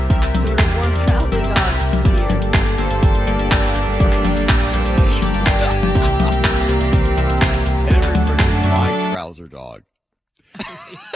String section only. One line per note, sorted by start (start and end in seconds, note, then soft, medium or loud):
2.05 5.91 G3 medium
2.05 5.91 A#3 medium
2.05 5.91 D4 medium
2.05 3.98 A4 medium
4.00 7.87 G4 medium
5.95 7.88 E3 medium
5.95 7.88 A#3 medium
5.95 7.88 C4 medium
7.90 9.15 F#3 medium
7.90 9.15 A3 medium
7.90 9.15 D4 medium
7.90 9.15 A4 medium